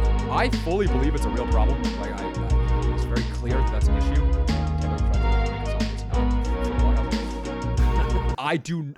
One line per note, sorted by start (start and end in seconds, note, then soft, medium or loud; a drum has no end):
0.00 1.19 G#1 loud
0.00 0.64 G#2 loud
0.00 0.64 G#3 medium
0.00 0.64 B3 medium
0.00 0.64 F#4 medium
0.00 0.64 A#4 loud
0.05 closed hi-hat medium
0.19 closed hi-hat medium
0.38 closed hi-hat soft
0.53 snare loud
0.53 closed hi-hat medium
0.71 closed hi-hat medium
0.85 1.16 G#2 loud
0.85 1.16 G#3 medium
0.85 1.16 B3 medium
0.85 1.16 F#4 medium
0.85 1.17 A#4 medium
0.85 kick medium
0.85 closed hi-hat medium
1.03 closed hi-hat medium
1.17 1.47 B1 loud
1.17 2.10 F#3 medium
1.17 2.10 B3 loud
1.17 2.10 C#4 medium
1.17 2.10 D#4 medium
1.17 2.10 A#4 loud
1.17 closed hi-hat medium
1.37 closed hi-hat medium
1.50 1.79 A#1 medium
1.50 kick medium
1.50 closed hi-hat medium
1.69 closed hi-hat soft
1.84 snare loud
1.84 closed hi-hat medium
2.03 closed hi-hat soft
2.17 2.48 B2 medium
2.17 2.48 F#3 medium
2.17 2.48 C#4 medium
2.17 2.48 D#4 medium
2.17 2.49 A#4 medium
2.17 closed hi-hat medium
2.34 2.49 A#1 medium
2.34 closed hi-hat medium
2.49 3.78 B1 loud
2.49 3.27 B2 loud
2.49 3.27 G#3 medium
2.49 3.27 D#4 medium
2.49 3.27 F#4 medium
2.49 3.27 A#4 loud
2.49 kick loud
2.49 closed hi-hat medium
2.68 closed hi-hat medium
2.82 closed hi-hat medium
3.02 closed hi-hat soft
3.16 snare loud
3.16 closed hi-hat medium
3.35 closed hi-hat medium
3.48 3.79 B2 medium
3.48 3.79 G#3 medium
3.48 3.80 D#4 medium
3.48 3.80 F#4 medium
3.48 3.80 A#4 medium
3.48 kick medium
3.48 closed hi-hat medium
3.67 closed hi-hat medium
3.81 4.11 C#2 loud
3.81 4.44 C#3 loud
3.81 4.44 G#3 medium
3.81 4.44 D#4 medium
3.81 4.44 F4 medium
3.81 4.44 B4 loud
3.81 kick medium
3.81 closed hi-hat medium
4.01 closed hi-hat medium
4.14 4.43 C#2 medium
4.14 kick medium
4.14 closed hi-hat medium
4.33 closed hi-hat soft
4.48 4.92 D#2 loud
4.48 4.77 D#3 medium
4.48 4.77 A#3 medium
4.48 4.77 C#4 medium
4.48 4.77 F4 medium
4.48 4.78 G#4 medium
4.48 snare loud
4.48 closed hi-hat medium
4.67 closed hi-hat medium
4.78 5.10 D#3 medium
4.78 5.10 A#3 medium
4.78 5.10 C#4 medium
4.78 5.10 F4 medium
4.78 5.11 G#4 medium
4.78 closed hi-hat medium
4.98 5.12 F#1 medium
4.98 kick medium
4.98 closed hi-hat medium
5.13 6.46 G#1 loud
5.13 5.92 G#2 loud
5.13 5.92 G#3 medium
5.13 5.92 B3 medium
5.13 5.92 F#4 medium
5.13 5.92 A#4 loud
5.13 5.62 F5 loud
5.13 kick loud
5.13 closed hi-hat medium
5.32 closed hi-hat medium
5.46 closed hi-hat medium
5.65 5.79 D#5 medium
5.65 closed hi-hat medium
5.80 snare loud
5.80 closed hi-hat medium
5.98 closed hi-hat medium
6.11 6.44 G#2 medium
6.11 6.44 G#3 medium
6.11 6.44 B3 loud
6.11 6.44 F#4 medium
6.11 6.44 A#4 loud
6.11 6.29 B4 medium
6.11 kick medium
6.11 closed hi-hat medium
6.31 closed hi-hat medium
6.45 6.74 B1 loud
6.45 7.37 F#3 medium
6.45 7.37 B3 loud
6.45 7.38 C#4 loud
6.45 7.38 D#4 loud
6.45 7.38 A#4 loud
6.45 closed hi-hat medium
6.65 closed hi-hat medium
6.78 7.07 A#1 medium
6.78 kick loud
6.78 closed hi-hat medium
6.97 closed hi-hat soft
7.11 snare loud
7.11 closed hi-hat medium
7.31 closed hi-hat medium
7.43 7.75 B2 medium
7.43 7.75 F#3 medium
7.43 7.75 C#4 medium
7.43 7.75 D#4 medium
7.43 7.75 A#4 medium
7.43 closed hi-hat medium
7.62 7.76 A#1 medium
7.62 closed hi-hat medium
7.77 8.35 B1 loud
7.77 8.35 B2 loud
7.77 8.35 G#3 medium
7.77 8.35 D#4 medium
7.77 8.35 F#4 loud
7.77 8.35 A#4 loud
7.77 kick loud
7.77 closed hi-hat medium
7.96 closed hi-hat medium
8.10 closed hi-hat medium
8.29 closed hi-hat soft